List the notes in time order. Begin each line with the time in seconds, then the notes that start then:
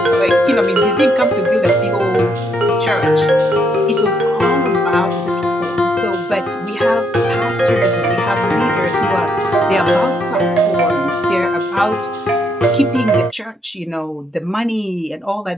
Already playing: F3 F4 G4
0.05 A#4
0.13 D5, shaker
0.28 F4 C5
0.47 C5
0.52 A#4
0.63 shaker
0.76 G#4
0.82 C4, shaker
0.97 G#4 C5, shaker
1.17 shaker
1.21 D5
1.31 G#4, shaker
1.45 C5
1.65 A#2 F5, shaker
1.69 D5
2.00 C5
2.15 A#4
2.19 A#2, shaker
2.35 shaker
2.53 A#4, shaker
2.61 G#4
2.69 A#3, shaker
2.87 G5, shaker
3.03 D#3 A#4
3.22 A#4
3.29 C5
3.39 shaker
3.52 G#4
3.56 A#3, shaker
3.73 G4, shaker
3.91 shaker
3.97 G#4
4.06 G4, shaker
4.20 A#4
4.40 F3 G#4 C5, shaker
4.66 G4
4.75 G4
4.88 F4
4.93 F3, shaker
5.11 shaker
5.28 F4, shaker
5.43 F4, shaker
5.62 D5, shaker
5.78 F4
5.97 C5
6.13 shaker
6.31 C4, shaker
6.46 G#4, shaker
6.67 shaker
6.80 G#4 C5, shaker
7.14 A#2 A#4 G#5, shaker
7.24 G5
7.34 F5
7.42 D#5
7.49 F5
7.59 C5 D#5
7.68 A#2 D5
7.76 D#5
7.82 D5 F5, shaker
7.93 D#5
8.03 D5 F5, shaker
8.10 D#5
8.18 A#3 D5
8.27 C5
8.36 A#4, shaker
8.43 G#4
8.50 D#3 A#4, shaker
8.60 C5
8.69 A#4, shaker
8.76 G#4
8.84 A#4, shaker
8.94 G4
9.03 A#3 G#4
9.10 A#4
9.18 G#4
9.28 G4
9.37 G#4, shaker
9.45 G4
9.52 F4 G4 D#5
9.61 D#4
9.71 D4, shaker
9.79 C4
9.86 F3 C5, shaker
10.20 G4
10.35 D5
10.40 F3, shaker
10.57 D#5, shaker
10.74 F4, shaker
10.79 F5
10.90 F4, shaker
11.08 D5, shaker
11.24 F4
11.43 C5
11.60 shaker
11.77 C4, shaker
11.92 G#4, shaker
12.13 shaker
12.26 G#4 F5, shaker
12.61 A#2 D5 F5, shaker
12.95 C5
13.08 D#5
13.14 A#2, shaker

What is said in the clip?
that, like, you know, I mean, he didn't come to build a big old church. It was all about the people. So, but we have pastors and we have leaders who are, they're about platform. They're about keeping the church, you know, the money and all that.